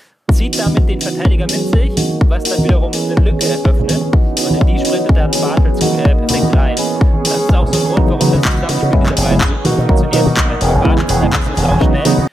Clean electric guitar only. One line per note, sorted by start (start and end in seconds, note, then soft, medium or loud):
0.28 0.51 E3 medium
0.28 0.52 B3 medium
0.28 0.53 D#4 medium
0.28 0.54 F#4 medium
0.52 0.66 E3 medium
0.52 0.66 B3 medium
0.52 0.66 D#4 medium
0.52 0.64 F#4 medium
0.65 0.76 B3 soft
0.65 0.76 D#4 medium
0.65 0.77 F#4 medium
0.76 0.99 E3 medium
0.76 1.00 B3 medium
0.76 1.01 D#4 medium
0.76 1.01 F#4 loud
1.00 1.23 E3 medium
1.00 1.24 B3 medium
1.00 1.25 D#4 medium
1.00 1.25 F#4 medium
1.24 1.38 E3 medium
1.24 1.37 C#4 medium
1.24 1.36 G#4 medium
1.37 1.48 B3 soft
1.37 1.49 C#4 medium
1.37 1.48 G#4 medium
1.48 1.62 E3 medium
1.48 1.62 B3 medium
1.48 1.61 C#4 medium
1.48 1.60 G#4 medium
1.61 1.72 B3 soft
1.61 1.72 C#4 soft
1.61 1.73 G#4 medium
1.72 1.86 E3 medium
1.72 1.86 B3 medium
1.72 1.85 C#4 medium
1.72 1.84 G#4 medium
1.85 1.95 B3 soft
1.85 1.97 C#4 soft
1.85 1.96 G#4 medium
1.96 2.43 A#3 medium
1.96 2.44 D#4 medium
1.96 2.45 F#4 medium
2.44 2.58 A#3 medium
2.44 2.58 D#4 medium
2.44 2.56 F#4 medium
2.57 2.68 D#4 soft
2.57 2.68 F#4 medium
2.68 2.92 A#3 medium
2.68 2.93 D#4 medium
2.92 3.30 E3 medium
2.92 3.30 B3 medium
2.92 3.29 C#4 medium
2.92 3.28 G#4 medium
3.29 3.40 B3 soft
3.29 3.41 C#4 medium
3.29 3.41 G#4 medium
3.40 3.54 E3 medium
3.40 3.54 B3 medium
3.40 3.54 C#4 medium
3.40 3.52 G#4 medium
3.53 3.64 B3 soft
3.53 3.64 C#4 soft
3.53 3.65 G#4 medium
3.64 3.78 E3 medium
3.64 3.78 B3 medium
3.64 3.78 C#4 loud
3.64 3.76 G#4 medium
3.77 4.03 B3 soft
3.77 4.02 C#4 soft
3.77 4.00 G#4 medium
4.01 4.12 B3 soft
4.01 4.13 C#4 medium
4.01 4.13 G#4 medium
4.12 4.35 E3 medium
4.12 4.36 B3 medium
4.12 4.38 F#4 medium
4.36 4.50 E3 medium
4.36 4.50 B3 medium
4.36 4.50 D#4 medium
4.36 4.48 F#4 medium
4.49 4.60 B3 soft
4.49 4.61 D#4 medium
4.49 4.61 F#4 medium
4.60 4.83 E3 medium
4.60 4.84 B3 medium
4.60 4.85 D#4 medium
4.60 4.85 F#4 medium
4.84 5.07 E3 medium
4.84 5.08 B3 medium
4.84 5.09 D#4 medium
4.84 5.10 F#4 medium
5.08 5.22 E3 medium
5.08 5.22 B3 medium
5.08 5.22 C#4 medium
5.08 5.20 G#4 medium
5.22 5.32 B3 soft
5.22 5.33 C#4 medium
5.22 5.33 G#4 medium
5.32 5.46 E3 medium
5.32 5.46 B3 medium
5.32 5.46 C#4 medium
5.32 5.45 G#4 medium
5.46 5.56 B3 soft
5.46 5.57 C#4 medium
5.46 5.57 G#4 soft
5.57 5.81 E3 medium
5.57 5.80 B3 medium
5.57 5.81 C#4 medium
5.57 5.82 G#4 medium
5.81 6.27 A#3 medium
5.81 6.29 D#4 medium
5.81 6.30 F#4 medium
6.28 6.42 A#3 medium
6.28 6.43 D#4 medium
6.28 6.40 F#4 medium
6.42 6.53 D#4 soft
6.42 6.53 F#4 medium
6.53 6.77 A#3 medium
6.53 6.78 D#4 medium
6.53 6.78 F#4 medium
6.77 7.14 E3 medium
6.77 7.15 B3 medium
6.77 7.14 C#4 medium
6.77 7.13 G#4 medium
7.14 7.25 B3 soft
7.14 7.25 C#4 medium
7.14 7.25 G#4 medium
7.25 7.38 E3 medium
7.25 7.39 B3 medium
7.25 7.38 C#4 medium
7.25 7.37 G#4 medium
7.38 7.48 B3 soft
7.38 7.49 C#4 soft
7.38 7.49 G#4 medium
7.49 7.62 E3 medium
7.49 7.63 B3 medium
7.62 7.87 B3 soft
7.62 7.86 C#4 soft
7.62 7.85 G#4 medium
7.86 7.96 B3 soft
7.86 7.97 C#4 medium
7.86 7.97 G#4 medium
7.96 8.19 E3 medium
7.96 8.20 B3 medium
7.96 8.21 D#4 medium
7.96 8.22 F#4 medium
8.20 8.34 E3 medium
8.20 8.34 B3 medium
8.20 8.34 D#4 medium
8.20 8.32 F#4 medium
8.33 8.44 B3 soft
8.33 8.45 D#4 medium
8.33 8.45 F#4 medium
8.45 8.67 E3 medium
8.45 8.68 B3 medium
8.45 8.69 D#4 medium
8.45 8.70 F#4 medium
8.68 8.92 E3 medium
8.68 8.92 B3 medium
8.68 8.93 D#4 medium
8.68 8.94 F#4 medium
8.93 9.06 E3 medium
8.93 9.06 B3 medium
8.93 9.06 C#4 medium
8.93 9.04 G#4 medium
9.05 9.16 B3 soft
9.05 9.17 C#4 medium
9.05 9.17 G#4 medium
9.16 9.30 E3 medium
9.16 9.30 B3 medium
9.16 9.30 C#4 medium
9.16 9.28 G#4 medium
9.29 9.40 B3 soft
9.29 9.40 C#4 soft
9.29 9.41 G#4 medium
9.40 9.54 E3 medium
9.40 9.54 B3 medium
9.40 9.54 C#4 loud
9.40 9.52 G#4 medium
9.54 9.65 B3 soft
9.54 9.65 C#4 soft
9.54 9.65 G#4 medium
9.65 10.11 F#3 medium
9.65 10.12 A#3 medium
9.65 10.13 D#4 medium
9.65 10.14 F#4 medium
10.12 10.26 F#3 medium
10.12 10.26 A#3 medium
10.12 10.26 D#4 medium
10.12 10.24 F#4 medium
10.25 10.36 A#3 soft
10.25 10.36 D#4 medium
10.25 10.37 F#4 medium
10.36 10.60 F#3 medium
10.36 10.61 D#4 loud
10.36 10.62 F#4 medium
10.60 10.98 E3 medium
10.60 10.98 B3 medium
10.60 10.98 C#4 medium
10.60 10.96 G#4 medium
10.97 11.08 B3 soft
10.97 11.09 C#4 medium
10.97 11.09 G#4 medium
11.08 11.22 E3 medium
11.08 11.22 B3 medium
11.08 11.21 C#4 medium
11.08 11.20 G#4 medium
11.21 11.32 C#4 soft
11.21 11.33 G#4 medium
11.32 11.46 E3 medium
11.32 11.46 B3 medium
11.32 11.45 C#4 medium
11.32 11.44 G#4 medium
11.45 11.70 B3 soft
11.45 11.69 C#4 soft
11.45 11.68 G#4 medium
11.69 11.80 B3 medium
11.69 11.81 C#4 medium
11.69 11.80 G#4 medium
11.80 12.03 E3 medium
11.80 12.04 B3 medium
11.80 12.05 D#4 medium
11.80 12.06 F#4 loud
12.04 12.18 E3 medium
12.04 12.18 B3 medium
12.04 12.17 D#4 medium
12.04 12.16 F#4 medium
12.17 12.28 B3 soft
12.17 12.28 D#4 medium
12.17 12.28 F#4 medium